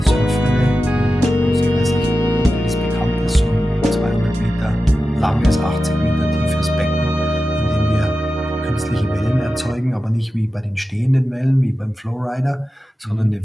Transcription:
Already playing: G#4
0.06 G#1 G#2 G#3 A#3 B3 D#4 F#4 F#5 A#5, kick, closed hi-hat
0.10 B3 B4
0.46 closed hi-hat
0.83 F#1 G#4, closed hi-hat
1.21 G#3 B3 D#4 F#4 A4 A#4, snare, closed hi-hat
1.29 A#4
1.62 closed hi-hat
2.03 A1, closed hi-hat
2.45 A#1 A#2 G#3 A#3 C#4 A#4 D#5 F5, kick, closed hi-hat
2.52 D#4
2.90 closed hi-hat
3.35 G#1, kick, closed hi-hat
3.82 A#1 A#2 G#3 A#3 C#4 G#4 A#4 D5 F5 A#5, snare, closed hi-hat
3.89 D5
4.34 closed hi-hat
4.87 D2, kick, closed hi-hat
5.42 D#2 F#3 A#3 C#4 D#4 F#4 A#4 D#5, kick, crash
5.47 D#4 A#4

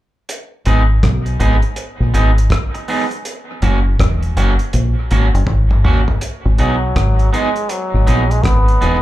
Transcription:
0.29 closed hi-hat
0.65 G#1 B3 D#4 G#4, closed hi-hat
1.03 B1, kick, cross-stick, closed hi-hat
1.26 closed hi-hat
1.40 G#1 B3 D#4 G#4, closed hi-hat
1.62 closed hi-hat
1.76 closed hi-hat
2.00 A#1
2.14 G#1 B3 D#4 G#4, closed hi-hat
2.38 closed hi-hat
2.50 kick, cross-stick, closed hi-hat
2.74 muted clean electric guitar stroke, closed hi-hat
2.88 B3 D#4 G#4, open hi-hat
3.11 closed hi-hat
3.25 closed hi-hat
3.62 F#1 A#3 C#4 F#4, closed hi-hat
4.00 E1, kick, cross-stick, closed hi-hat
4.22 closed hi-hat
4.37 F#1 A#3 C#4 F#4, closed hi-hat
4.59 closed hi-hat
4.73 A#1, closed hi-hat
5.11 G#1 A#3 C#4 F#4, closed hi-hat
5.34 F#1, closed hi-hat
5.47 G#1, kick, high tom
5.71 mid tom
5.84 A#3 C#4 F#4, mid tom
6.08 floor tom
6.21 closed hi-hat
6.45 G#1
6.58 B1 F#3 B3 D#4 G#4, closed hi-hat
6.96 G#1, kick, cross-stick, closed hi-hat
7.19 closed hi-hat
7.33 G#3 B3 D#4 G#4, closed hi-hat
7.56 closed hi-hat
7.69 F#3, closed hi-hat
7.94 G#1
8.07 A#1 B3 D#4 G#4, closed hi-hat
8.31 G#3, closed hi-hat
8.44 G#1 B3, kick, cross-stick, closed hi-hat
8.68 closed hi-hat
8.81 E1 B3 D#4 G#4, closed hi-hat

